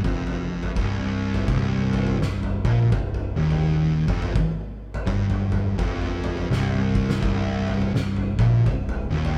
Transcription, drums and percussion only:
0.04 kick loud
0.04 floor tom medium
0.27 floor tom medium
0.63 floor tom medium
0.76 kick loud
1.34 floor tom medium
1.48 kick loud
1.48 floor tom medium
1.93 floor tom medium
2.07 floor tom medium
2.22 snare medium
2.43 floor tom medium
2.65 kick medium
2.65 floor tom medium
2.92 kick loud
2.92 floor tom medium
3.14 floor tom medium
3.51 floor tom medium
4.08 kick loud
4.22 floor tom medium
4.35 kick loud
4.35 floor tom medium
4.94 floor tom medium
5.07 kick loud
5.30 floor tom medium
5.30 mid tom medium
5.52 floor tom medium
5.52 mid tom medium
5.79 kick loud
5.79 floor tom medium
6.01 floor tom medium
6.24 floor tom medium
6.37 floor tom medium
6.52 snare medium
6.95 kick loud
7.10 snare medium
7.23 kick loud
7.23 floor tom medium
7.67 floor tom medium
7.82 floor tom medium
7.96 snare medium
8.16 floor tom medium
8.39 kick loud
8.39 floor tom medium
8.66 kick medium
8.66 floor tom medium
8.89 floor tom medium
9.25 floor tom medium

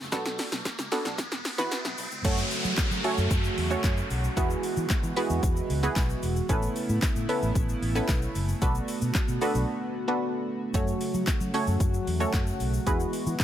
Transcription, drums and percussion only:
0.12 kick loud
0.12 snare loud
0.12 closed hi-hat medium
0.12 shaker medium
0.25 snare loud
0.25 shaker medium
0.39 snare loud
0.39 open hi-hat medium
0.39 shaker medium
0.52 snare loud
0.52 shaker medium
0.65 kick loud
0.65 snare loud
0.65 closed hi-hat medium
0.65 shaker medium
0.79 snare loud
0.79 shaker medium
0.92 snare loud
0.92 open hi-hat medium
0.92 shaker soft
0.92 shaker medium
1.05 snare loud
1.05 shaker soft
1.05 shaker medium
1.18 kick loud
1.18 snare loud
1.18 closed hi-hat medium
1.18 shaker medium
1.32 snare loud
1.32 shaker soft
1.32 shaker medium
1.45 snare loud
1.45 open hi-hat medium
1.45 shaker medium
1.58 snare loud
1.58 shaker medium
1.71 snare loud
1.71 closed hi-hat medium
1.71 shaker medium
1.85 snare loud
1.85 shaker soft
1.98 open hi-hat medium
1.98 shaker medium
2.11 shaker soft
2.11 shaker medium
2.25 kick loud
2.25 closed hi-hat medium
2.25 crash loud
2.25 shaker medium
2.38 shaker medium
2.51 open hi-hat medium
2.51 shaker medium
2.64 shaker medium
2.77 kick loud
2.77 snare medium
2.77 clap loud
2.77 closed hi-hat medium
2.77 shaker medium
2.91 shaker medium
3.04 open hi-hat medium
3.04 shaker medium
3.18 shaker soft
3.18 shaker medium
3.31 kick loud
3.31 closed hi-hat medium
3.31 shaker medium
3.44 shaker soft
3.44 shaker medium
3.58 open hi-hat medium
3.58 shaker medium
3.71 shaker medium
3.84 kick loud
3.84 snare loud
3.84 clap loud
3.84 closed hi-hat medium
3.84 shaker medium
3.97 shaker soft
4.10 open hi-hat medium
4.10 shaker medium
4.24 shaker medium
4.24 shaker soft
4.37 kick loud
4.37 closed hi-hat medium
4.37 shaker medium
4.50 shaker medium
4.63 open hi-hat medium
4.63 shaker medium
4.77 shaker medium
4.90 kick loud
4.90 snare medium
4.90 clap loud
4.90 closed hi-hat medium
4.90 shaker medium
5.03 shaker medium
5.16 open hi-hat medium
5.16 shaker medium
5.30 shaker medium
5.30 shaker soft
5.43 kick loud
5.43 closed hi-hat medium
5.43 shaker medium
5.57 shaker soft
5.57 shaker medium
5.70 open hi-hat medium
5.70 shaker medium
5.83 shaker medium
5.96 kick loud
5.96 snare loud
5.96 clap loud
5.96 closed hi-hat medium
5.96 shaker medium
6.09 shaker soft
6.23 open hi-hat medium
6.23 shaker medium
6.36 shaker soft
6.36 shaker medium
6.49 kick loud
6.49 closed hi-hat medium
6.49 shaker medium
6.62 shaker medium
6.76 open hi-hat medium
6.76 shaker medium
6.89 shaker medium
7.02 kick loud
7.02 snare medium
7.02 clap loud
7.02 closed hi-hat medium
7.02 shaker medium
7.16 shaker medium
7.29 open hi-hat medium
7.29 shaker medium
7.42 shaker soft
7.42 shaker medium
7.55 kick loud
7.55 closed hi-hat medium
7.55 shaker medium
7.69 shaker soft
7.69 shaker medium
7.83 open hi-hat medium
7.83 shaker medium
7.95 shaker medium
8.09 kick loud
8.09 snare loud
8.09 clap loud
8.09 closed hi-hat medium
8.09 shaker medium
8.22 shaker soft
8.22 shaker medium
8.35 open hi-hat medium
8.35 shaker medium
8.49 shaker soft
8.49 shaker medium
8.62 kick loud
8.62 closed hi-hat medium
8.62 shaker medium
8.75 shaker medium
8.88 open hi-hat medium
8.88 shaker medium
9.01 shaker medium
9.15 kick loud
9.15 snare medium
9.15 clap loud
9.15 closed hi-hat medium
9.15 shaker medium
9.28 shaker medium
9.41 open hi-hat medium
9.41 shaker soft
9.41 shaker medium
9.55 shaker soft
9.55 shaker medium
10.74 kick loud
10.74 closed hi-hat medium
10.74 shaker medium
10.87 shaker medium
10.87 shaker soft
11.01 open hi-hat medium
11.01 shaker medium
11.14 shaker medium
11.27 kick loud
11.27 snare medium
11.27 clap loud
11.27 closed hi-hat medium
11.27 shaker medium
11.41 shaker medium
11.54 open hi-hat medium
11.54 shaker medium
11.67 shaker soft
11.67 shaker medium
11.80 kick loud
11.80 closed hi-hat medium
11.80 shaker medium
11.94 shaker soft
11.94 shaker medium
12.07 open hi-hat medium
12.07 shaker medium
12.20 shaker medium
12.33 kick loud
12.33 snare loud
12.33 clap loud
12.33 closed hi-hat medium
12.33 shaker medium
12.47 shaker soft
12.60 open hi-hat medium
12.60 shaker medium
12.74 shaker soft
12.74 shaker medium
12.87 kick loud
12.87 closed hi-hat medium
12.87 shaker medium
13.00 shaker medium
13.13 open hi-hat medium
13.13 shaker medium
13.27 shaker medium
13.40 kick loud
13.40 snare medium
13.40 clap loud
13.40 closed hi-hat medium
13.40 shaker medium

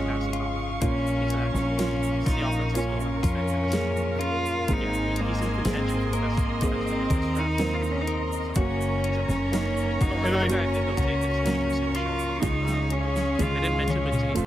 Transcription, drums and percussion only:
0.33 closed hi-hat medium
0.82 kick loud
0.82 closed hi-hat loud
0.82 shaker medium
1.07 shaker soft
1.30 closed hi-hat medium
1.55 snare soft
1.55 shaker soft
1.79 snare loud
1.79 closed hi-hat medium
1.79 shaker medium
2.03 shaker soft
2.26 kick medium
2.26 closed hi-hat medium
2.26 shaker soft
2.52 shaker soft
2.75 closed hi-hat medium
2.75 shaker medium
3.00 shaker soft
3.23 kick medium
3.23 closed hi-hat medium
3.23 shaker soft
3.48 shaker soft
3.72 snare medium
3.72 closed hi-hat medium
3.72 shaker medium
3.96 shaker soft
4.21 closed hi-hat medium
4.46 shaker soft
4.68 kick loud
4.68 closed hi-hat loud
4.68 shaker medium
4.94 shaker medium
5.16 closed hi-hat medium
5.42 snare soft
5.42 shaker soft
5.65 snare loud
5.65 closed hi-hat medium
5.65 shaker medium
5.89 shaker soft
6.13 closed hi-hat medium
6.13 shaker soft
6.37 kick loud
6.37 shaker soft
6.61 kick loud
6.61 closed hi-hat medium
6.61 shaker medium
6.87 shaker soft
7.10 kick medium
7.10 closed hi-hat medium
7.10 shaker soft
7.35 shaker soft
7.58 snare loud
7.58 closed hi-hat medium
7.58 shaker medium
7.83 shaker soft
8.07 closed hi-hat medium
8.32 shaker soft
8.55 kick loud
8.55 closed hi-hat loud
8.55 shaker medium
8.81 shaker medium
9.04 closed hi-hat medium
9.29 snare soft
9.29 shaker soft
9.53 snare loud
9.53 closed hi-hat medium
9.53 shaker medium
9.77 shaker soft
10.01 kick medium
10.01 closed hi-hat medium
10.01 shaker soft
10.26 shaker soft
10.49 closed hi-hat loud
10.49 shaker medium
10.74 shaker soft
10.97 kick medium
10.97 closed hi-hat medium
10.97 shaker soft
11.22 shaker soft
11.46 snare loud
11.46 closed hi-hat medium
11.46 shaker medium
11.70 shaker soft
11.95 closed hi-hat medium
12.19 shaker medium
12.42 kick loud
12.42 snare medium
12.42 closed hi-hat loud
12.42 shaker medium
12.68 snare medium
12.68 shaker medium
12.90 closed hi-hat medium
13.16 snare medium
13.16 shaker soft
13.39 closed hi-hat medium
13.39 high tom medium
13.39 shaker medium
13.64 shaker soft
13.88 closed hi-hat medium
13.88 high tom medium
13.88 shaker soft
14.12 mid tom medium
14.12 shaker soft
14.36 closed hi-hat loud
14.36 shaker medium

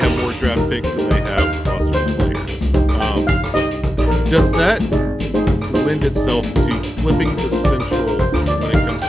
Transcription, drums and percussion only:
0.03 kick loud
0.03 crash medium
0.17 cross-stick medium
0.30 closed hi-hat medium
0.44 closed hi-hat medium
0.44 high conga medium
0.56 kick medium
0.56 closed hi-hat medium
0.83 closed hi-hat medium
0.83 low conga medium
0.98 closed hi-hat medium
0.98 high conga medium
1.11 kick loud
1.11 closed hi-hat medium
1.25 cross-stick medium
1.38 closed hi-hat medium
1.53 closed hi-hat medium
1.65 kick medium
1.65 closed hi-hat medium
1.92 closed hi-hat medium
1.92 low conga medium
2.06 closed hi-hat medium
2.06 high conga medium
2.20 kick loud
2.20 closed hi-hat medium
2.35 cross-stick medium
2.47 closed hi-hat medium
2.61 closed hi-hat medium
2.61 high conga medium
2.74 kick medium
2.74 closed hi-hat medium
2.89 cross-stick medium
3.01 closed hi-hat medium
3.01 low conga medium
3.15 closed hi-hat medium
3.15 high conga medium
3.29 kick loud
3.29 closed hi-hat medium
3.44 cross-stick medium
3.56 closed hi-hat medium
3.71 closed hi-hat medium
3.84 kick medium
3.84 closed hi-hat medium
3.98 cross-stick medium
4.10 closed hi-hat medium
4.10 low conga medium
4.25 closed hi-hat medium
4.25 high conga medium
4.38 kick loud
4.38 closed hi-hat medium
4.53 cross-stick medium
4.66 closed hi-hat medium
4.80 closed hi-hat medium
4.80 high conga medium
4.93 kick medium
4.93 closed hi-hat medium
5.20 closed hi-hat medium
5.20 low conga medium
5.34 closed hi-hat medium
5.34 high conga medium
5.47 kick loud
5.47 closed hi-hat medium
5.61 cross-stick medium
5.75 closed hi-hat medium
5.89 closed hi-hat medium
6.01 kick medium
6.01 closed hi-hat medium
6.28 closed hi-hat medium
6.28 low conga medium
6.43 closed hi-hat medium
6.43 high conga medium
6.56 kick loud
6.56 closed hi-hat medium
6.71 cross-stick medium
6.83 closed hi-hat medium
6.97 closed hi-hat medium
6.97 high conga medium
7.10 kick medium
7.10 closed hi-hat medium
7.10 high conga medium
7.25 cross-stick medium
7.37 closed hi-hat medium
7.37 low conga medium
7.52 closed hi-hat medium
7.52 high conga medium
7.65 kick loud
7.65 closed hi-hat medium
7.80 cross-stick medium
7.92 closed hi-hat medium
8.07 closed hi-hat medium
8.19 kick medium
8.19 closed hi-hat medium
8.19 low conga medium
8.34 cross-stick medium
8.46 closed hi-hat medium
8.46 low conga medium
8.60 closed hi-hat medium
8.60 high conga medium
8.74 kick loud
8.74 closed hi-hat medium
8.89 cross-stick medium
9.01 closed hi-hat medium

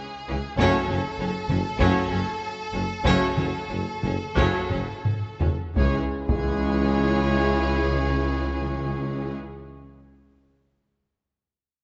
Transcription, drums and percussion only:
0.59 taiko medium
0.89 taiko mid medium
1.49 taiko mid medium
1.80 taiko medium
3.05 taiko loud
3.37 taiko mid medium
4.03 taiko mid medium
4.37 taiko medium
4.70 taiko low-mid medium
5.05 taiko low-mid loud
5.41 taiko low loud
5.76 taiko loud
6.29 taiko loud

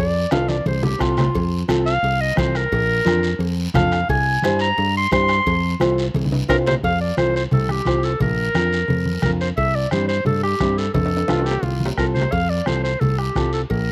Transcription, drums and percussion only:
0.31 bombo rim medium
0.31 cowbell medium
0.31 high conga medium
0.31 high timbale loud
0.31 short guiro medium
0.48 high conga medium
0.48 high timbale medium
0.48 short guiro medium
0.66 cowbell medium
0.66 high conga medium
0.66 long guiro medium
0.83 low conga loud
1.00 bombo low medium
1.00 bombo rim medium
1.00 cowbell medium
1.00 low timbale medium
1.00 short guiro medium
1.17 bombo rim medium
1.17 low conga medium
1.17 low timbale medium
1.17 short guiro medium
1.35 bombo low medium
1.35 cowbell loud
1.35 high conga soft
1.35 long guiro medium
1.69 bombo rim medium
1.69 cowbell medium
1.69 high conga medium
1.69 short guiro medium
1.86 short guiro medium
2.03 cowbell medium
2.03 high conga soft
2.03 long guiro medium
2.37 bombo low medium
2.37 bombo rim medium
2.37 cowbell medium
2.37 high conga medium
2.37 short guiro medium
2.55 bombo rim medium
2.55 short guiro medium
2.72 bombo low medium
2.72 cowbell loud
2.72 high conga soft
2.72 long guiro medium
3.06 bombo rim medium
3.06 cowbell medium
3.06 high conga medium
3.06 short guiro medium
3.23 short guiro medium
3.40 cowbell medium
3.40 high conga soft
3.40 long guiro medium
3.74 bombo low medium
3.74 bombo rim medium
3.74 cowbell medium
3.74 high conga medium
3.74 low conga loud
3.74 low timbale medium
3.74 short guiro medium
3.92 bombo rim medium
3.92 short guiro medium
4.09 bombo low medium
4.09 cowbell loud
4.09 high conga soft
4.09 long guiro medium
4.42 bombo rim medium
4.42 cowbell medium
4.42 high conga medium
4.42 short guiro medium
4.59 short guiro medium
4.78 cowbell medium
4.78 high conga soft
4.78 long guiro medium
5.11 bombo low medium
5.11 bombo rim medium
5.11 cowbell medium
5.11 high conga medium
5.11 short guiro medium
5.28 bombo rim medium
5.28 short guiro medium
5.46 bombo low medium
5.46 cowbell loud
5.46 high conga soft
5.46 long guiro medium
5.80 bombo rim medium
5.80 cowbell medium
5.80 high conga medium
5.80 short guiro medium
5.98 short guiro medium
6.14 cowbell medium
6.14 high conga medium
6.14 long guiro medium
6.25 low conga medium
6.32 high timbale medium
6.49 bombo low medium
6.49 bombo rim medium
6.49 cowbell medium
6.49 high timbale medium
6.49 short guiro medium
6.66 low timbale loud
6.66 short guiro medium
6.71 low conga medium
6.83 bombo low medium
6.83 cowbell loud
6.83 long guiro medium
7.17 bombo rim medium
7.17 high conga medium
7.17 short guiro medium
7.36 short guiro medium
7.51 cowbell medium
7.51 low conga medium
7.51 long guiro medium
7.68 bombo rim medium
7.68 high conga medium
7.85 bombo low medium
7.85 bombo rim medium
7.85 high conga medium
7.85 low timbale medium
7.85 short guiro medium
8.03 short guiro medium
8.20 bombo low medium
8.20 cowbell medium
8.20 low conga medium
8.20 long guiro medium
8.54 bombo rim medium
8.54 high conga medium
8.54 short guiro medium
8.73 short guiro medium
8.88 cowbell medium
8.88 low conga medium
8.88 long guiro medium
9.06 high conga medium
9.22 bombo low medium
9.22 bombo rim medium
9.22 high conga medium
9.22 low conga medium
9.22 short guiro medium
9.41 short guiro medium
9.57 bombo low medium
9.57 cowbell loud
9.57 long guiro medium
9.91 bombo rim medium
9.91 high conga medium
9.91 short guiro medium
10.09 short guiro medium
10.26 cowbell medium
10.26 low conga medium
10.26 long guiro medium
10.43 bombo rim medium
10.60 bombo low medium
10.60 bombo rim medium
10.60 high conga medium
10.60 low timbale medium
10.60 short guiro medium
10.78 short guiro medium
10.94 bombo low medium
10.94 cowbell medium
10.94 low conga medium
10.94 high timbale medium
10.94 long guiro medium
11.06 high timbale medium
11.17 high timbale medium
11.28 bombo rim medium
11.28 high conga medium
11.28 high timbale medium
11.28 short guiro medium
11.39 high timbale medium
11.46 short guiro medium
11.51 low timbale medium
11.63 cowbell medium
11.63 high conga medium
11.63 long guiro medium
11.80 high conga medium
11.86 low timbale loud
11.98 bombo low medium
11.98 bombo rim medium
11.98 short guiro medium
12.15 low conga medium
12.15 short guiro medium
12.22 low timbale medium
12.32 bombo low medium
12.32 cowbell loud
12.32 long guiro medium
12.66 bombo rim medium
12.66 high conga medium
12.66 short guiro medium
12.85 short guiro medium
13.01 cowbell medium
13.01 low conga medium
13.01 long guiro medium
13.19 bombo rim medium
13.35 bombo low medium
13.35 bombo rim medium
13.35 high conga medium
13.35 low timbale medium
13.35 short guiro medium
13.53 short guiro medium
13.70 bombo low medium
13.70 cowbell medium
13.70 long guiro medium

